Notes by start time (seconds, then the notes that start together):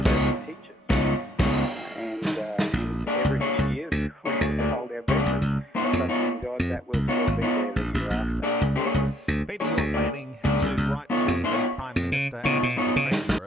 0.05 C#2 B3 D#4 F4 C#5, kick, snare, crash
0.89 C#2 B3 D#4 F4 C#5, kick, snare
1.39 C#2 B3 D#4 F4 C#5, kick, snare, crash
2.25 snare
2.59 snare
2.73 A#1
3.07 A#3 D4 G#4 D5
3.25 C#2
3.40 A#3 D4 G#4 C#5
3.58 C#2
3.92 D2
4.25 A#3 D4 G#4 C#5
4.41 D2
4.59 A#3 D4 G#4 D5
5.08 C#2 A#3 D4 G#4 D5
5.26 C2
5.42 C#2
5.75 B3 D#4 F4 C#5
5.93 F2
6.09 B3 D#4 F4 C#5
6.42 muted slap bass stroke
6.59 F2
6.76 muted slap bass stroke
6.93 C#2
7.08 B3 D#4 F4 C#5
7.27 G#1
7.42 B3 D#4 F4 C#5
7.76 A#1
7.94 A1
8.10 A#1
8.43 A#3 D4 G#4 D5
8.61 C#2
8.76 A#3 D4 G#4 C#5
8.94 C#2
9.28 D2
9.60 A#3 D4 G#4 C#5
9.78 D2
9.94 A#3 D4 G#4 D5
10.44 C#2 A#3 D4 G#4 D5
10.62 C2
10.77 C#2
11.10 B3 D#4 F4 C#5
11.28 F2
11.44 B3 D#4 F4 C#5
11.78 muted slap bass stroke
11.96 F2
12.12 C#3
12.44 C#3 B3 D#4 F4 C#5
12.63 B2
12.77 B3 D#4 F4 C#5
12.96 C#3
13.12 snare
13.29 A1, snare